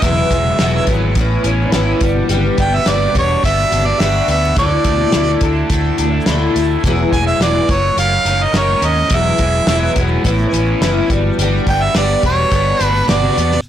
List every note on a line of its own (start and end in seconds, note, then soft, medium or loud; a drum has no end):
0.02 0.23 E1 medium
0.02 0.31 E2 medium
0.02 0.31 B2 medium
0.02 0.31 F#3 medium
0.02 0.32 G#3 medium
0.02 0.31 B3 medium
0.02 0.29 E4 medium
0.02 0.89 E5 medium
0.02 kick medium
0.02 closed hi-hat medium
0.31 0.51 E1 medium
0.31 0.60 F#3 soft
0.31 0.60 G#3 soft
0.31 0.60 B3 soft
0.31 0.60 E4 soft
0.31 kick medium
0.31 closed hi-hat medium
0.59 0.80 E1 medium
0.59 0.88 E2 medium
0.59 0.89 B2 medium
0.59 0.89 F#3 medium
0.59 0.89 G#3 medium
0.59 0.88 B3 medium
0.59 0.87 E4 medium
0.59 snare medium
0.59 closed hi-hat medium
0.87 1.16 G#1 medium
0.87 1.18 G#3 soft
0.87 1.17 B3 soft
0.87 1.17 E4 soft
0.87 kick medium
0.87 closed hi-hat medium
0.91 1.17 F#3 soft
1.15 1.36 A1 medium
1.15 2.01 A2 medium
1.15 1.45 E3 medium
1.15 1.46 B3 medium
1.15 kick medium
1.15 closed hi-hat medium
1.20 1.45 C#4 medium
1.20 1.44 E4 medium
1.44 1.65 A1 medium
1.44 1.73 B3 soft
1.44 1.73 C#4 soft
1.44 1.73 E4 soft
1.44 closed hi-hat medium
1.72 1.93 G#1 medium
1.72 2.01 A2 medium
1.72 2.02 E3 medium
1.72 2.02 B3 medium
1.72 2.02 C#4 medium
1.72 2.01 E4 medium
1.72 snare medium
1.72 closed hi-hat medium
2.00 2.21 G1 medium
2.00 2.28 G3 medium
2.00 2.29 B3 soft
2.00 2.30 D4 soft
2.00 2.30 F#4 medium
2.00 kick medium
2.00 closed hi-hat soft
2.29 2.49 G1 medium
2.29 2.59 G3 medium
2.29 2.59 B3 medium
2.29 2.58 D4 medium
2.29 2.56 F#4 medium
2.29 closed hi-hat medium
2.57 2.78 G1 medium
2.57 2.86 B3 soft
2.57 2.87 D4 soft
2.57 2.86 F#4 soft
2.57 2.77 G5 medium
2.57 kick medium
2.57 closed hi-hat soft
2.75 2.90 E5 medium
2.86 3.06 G1 medium
2.86 3.15 G3 medium
2.86 3.16 B3 medium
2.86 3.15 D4 medium
2.86 3.14 F#4 medium
2.86 3.16 D5 medium
2.86 snare medium
2.86 closed hi-hat medium
3.15 3.35 E1 medium
3.15 3.43 B3 soft
3.15 3.44 D4 soft
3.15 3.44 F#4 soft
3.15 3.43 C#5 medium
3.15 kick medium
3.15 closed hi-hat medium
3.43 3.64 G1 medium
3.43 3.72 G3 soft
3.43 3.72 B3 medium
3.43 3.71 D4 medium
3.43 3.69 F#4 medium
3.43 3.88 E5 medium
3.43 kick medium
3.43 closed hi-hat medium
3.71 3.92 G1 medium
3.71 4.00 B3 soft
3.71 4.01 D4 soft
3.71 4.00 F#4 soft
3.71 closed hi-hat medium
3.87 4.02 D5 medium
4.00 4.20 G1 medium
4.00 4.29 G3 medium
4.00 4.29 B3 medium
4.00 4.30 D4 medium
4.00 4.28 F#4 medium
4.00 4.29 E5 medium
4.00 snare loud
4.00 closed hi-hat medium
4.28 4.56 D2 medium
4.28 4.58 D4 soft
4.28 4.57 F#4 soft
4.28 4.56 E5 medium
4.28 closed hi-hat medium
4.32 4.58 B3 soft
4.56 4.77 D2 medium
4.56 4.86 D3 medium
4.56 4.86 A3 medium
4.56 4.85 E4 medium
4.56 4.83 A4 medium
4.56 5.39 D5 medium
4.56 kick medium
4.56 closed hi-hat medium
4.84 5.05 D2 medium
4.84 5.13 A3 soft
4.84 5.13 E4 soft
4.84 5.14 A4 soft
4.84 kick medium
4.84 closed hi-hat medium
5.12 5.35 D2 medium
5.12 5.42 D3 medium
5.12 5.42 A3 medium
5.12 5.43 E4 medium
5.12 5.41 A4 medium
5.12 snare medium
5.12 closed hi-hat medium
5.41 5.62 D2 medium
5.41 5.97 D4 medium
5.41 5.72 E4 soft
5.41 5.71 A4 medium
5.41 kick medium
5.41 closed hi-hat medium
5.45 5.71 A3 soft
5.70 5.90 D2 medium
5.70 6.00 D3 medium
5.70 6.00 A3 medium
5.70 kick medium
5.70 closed hi-hat medium
5.74 5.99 E4 medium
5.74 5.98 A4 medium
5.98 6.19 D2 medium
5.98 6.84 D4 medium
5.98 6.28 E4 soft
5.98 6.28 A4 medium
5.98 closed hi-hat soft
6.02 6.28 A3 soft
6.26 6.47 D2 medium
6.26 6.57 D3 medium
6.26 6.57 A3 medium
6.26 6.57 E4 medium
6.26 snare medium
6.26 closed hi-hat medium
6.30 6.56 A4 medium
6.54 6.76 D2 medium
6.54 6.83 A3 medium
6.54 6.85 A4 medium
6.54 closed hi-hat medium
6.59 6.86 A3 soft
6.59 6.86 E4 soft
6.84 7.04 E1 medium
6.84 7.13 E2 medium
6.84 7.14 E3 medium
6.84 7.14 F#3 medium
6.84 7.14 B3 medium
6.84 7.13 E4 medium
6.84 7.11 G#4 medium
6.84 kick medium
6.84 closed hi-hat medium
7.10 7.32 E1 medium
7.10 7.68 G#3 medium
7.10 7.41 G#4 soft
7.10 7.26 G#5 medium
7.10 kick medium
7.10 closed hi-hat soft
7.14 7.41 F#3 soft
7.14 7.41 B3 soft
7.14 7.42 E4 soft
7.27 7.40 E5 medium
7.40 7.60 E1 medium
7.40 7.70 E2 medium
7.40 7.70 E3 medium
7.40 7.70 F#3 medium
7.40 7.70 B3 medium
7.40 7.71 E4 medium
7.40 7.70 G#4 medium
7.40 7.73 D5 medium
7.40 snare medium
7.40 closed hi-hat medium
7.67 7.89 F#1 medium
7.67 9.11 F#3 medium
7.67 7.99 A#4 soft
7.67 7.99 C#5 medium
7.67 kick medium
7.67 closed hi-hat medium
7.72 7.98 C#4 soft
7.72 7.98 D#4 soft
7.97 8.17 F#1 medium
7.97 8.26 F#3 soft
7.97 8.27 C#4 medium
7.97 8.27 D#4 medium
7.97 8.25 A#4 medium
7.97 8.45 F5 medium
7.97 closed hi-hat medium
8.25 8.45 F#1 medium
8.25 8.55 D#4 soft
8.25 8.55 A#4 soft
8.25 closed hi-hat medium
8.29 8.54 C#4 soft
8.43 8.59 D#5 medium
8.52 8.74 F#1 medium
8.52 8.83 F#3 medium
8.52 8.83 C#4 medium
8.52 8.83 D#4 medium
8.52 9.10 A#4 medium
8.52 snare loud
8.52 closed hi-hat medium
8.57 8.81 A#4 medium
8.57 8.88 C#5 medium
8.81 9.02 D#2 medium
8.81 9.10 C#4 medium
8.81 9.12 D#4 soft
8.81 9.11 A#4 soft
8.81 closed hi-hat medium
8.86 9.12 C#4 soft
8.86 9.17 D#5 medium
9.10 9.31 E1 medium
9.10 9.40 E2 medium
9.10 9.40 B2 medium
9.10 9.40 F#3 medium
9.10 9.40 G#3 medium
9.10 9.39 B3 medium
9.10 9.38 E4 medium
9.10 kick loud
9.10 closed hi-hat medium
9.15 9.99 E5 medium
9.38 9.59 E1 medium
9.38 9.67 G#3 soft
9.38 9.69 B3 soft
9.38 9.68 E4 soft
9.38 kick medium
9.38 closed hi-hat medium
9.43 9.67 F#3 soft
9.67 9.87 E1 medium
9.67 9.96 E2 medium
9.67 9.97 B2 medium
9.67 9.97 F#3 medium
9.67 9.97 G#3 medium
9.67 9.96 B3 medium
9.67 9.95 E4 medium
9.67 snare loud
9.67 closed hi-hat medium
9.96 10.16 E1 medium
9.96 10.24 F#3 soft
9.96 10.24 G#3 soft
9.96 10.23 B3 soft
9.96 10.25 E4 medium
9.96 kick medium
9.96 closed hi-hat medium
10.24 10.44 A1 medium
10.24 11.10 A2 medium
10.24 10.53 E3 medium
10.24 10.53 B3 medium
10.24 10.54 C#4 medium
10.24 10.52 E4 medium
10.24 kick medium
10.24 closed hi-hat medium
10.53 10.73 A1 medium
10.53 10.82 B3 soft
10.53 10.82 C#4 soft
10.53 10.82 E4 medium
10.53 closed hi-hat medium
10.81 11.01 F#1 medium
10.81 11.10 A2 medium
10.81 11.11 E3 medium
10.81 11.11 B3 medium
10.81 11.11 C#4 medium
10.81 11.09 E4 medium
10.81 snare medium
10.81 closed hi-hat medium
11.10 11.30 G1 medium
11.10 11.38 G3 medium
11.10 11.40 B3 soft
11.10 11.40 D4 soft
11.10 11.39 F#4 medium
11.10 kick medium
11.10 closed hi-hat medium
11.38 11.58 G1 medium
11.38 11.68 G3 medium
11.38 11.68 B3 medium
11.38 11.67 D4 medium
11.38 11.66 F#4 medium
11.38 closed hi-hat medium
11.67 11.87 G1 medium
11.67 11.94 B3 soft
11.67 11.94 D4 soft
11.67 11.95 F#4 medium
11.67 11.85 G5 medium
11.67 kick medium
11.67 closed hi-hat medium
11.83 11.97 E5 medium
11.95 12.15 G1 medium
11.95 12.24 G3 medium
11.95 12.24 B3 medium
11.95 12.24 D4 medium
11.95 12.22 F#4 medium
11.95 12.23 D5 medium
11.95 snare medium
11.95 closed hi-hat medium
12.23 12.44 E1 medium
12.23 12.50 B3 soft
12.23 12.51 D4 soft
12.23 12.52 F#4 soft
12.23 12.84 C#5 medium
12.23 kick medium
12.23 closed hi-hat medium
12.51 12.72 G1 medium
12.51 12.80 G3 medium
12.51 12.80 B3 medium
12.51 12.80 D4 medium
12.51 12.78 F#4 medium
12.51 kick medium
12.51 closed hi-hat medium
12.79 13.01 G1 medium
12.79 13.07 B3 soft
12.79 13.08 D4 soft
12.79 13.08 F#4 soft
12.79 closed hi-hat soft
12.84 13.06 B4 medium
13.07 13.29 G1 medium
13.07 13.37 G3 medium
13.07 13.37 B3 medium
13.07 13.37 D4 medium
13.07 13.35 F#4 medium
13.07 13.61 D5 medium
13.07 snare loud
13.07 closed hi-hat medium
13.37 13.57 E2 medium
13.37 13.61 B3 soft
13.37 13.61 D4 soft
13.37 13.61 F#4 soft
13.37 closed hi-hat medium
13.52 snare soft